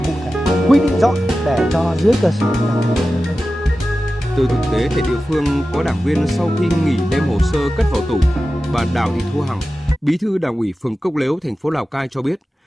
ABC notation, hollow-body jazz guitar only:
X:1
M:4/4
L:1/8
Q:"Swing" 1/4=144
K:Db
V:1 name="Hollow-body jazz guitar"
[E,B,DG]2 z4 z [F,_CEA]- | [F,_CEA]2 z [A,C=D] z2 [A,CD] z | z4 z [E,B,DG]3 | z3 [A,_CF] z [A,CF]3 |
[G,B,DF] z [G,B,DF] z4 z | [=D,=A,CF]3 [F,_C=D] z4 |]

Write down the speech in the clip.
cụ thể quy định rõ để cho dưới cơ sở ta thực hiện được tốt. Từ thực tế tại địa phương có đảng viên sau khi nghỉ đem hồ sơ cất vào tủ bà Đào Thị Thu Hằng bí thư đảng ủy phường Cốc Lếu thành phố Lào Cai cho biết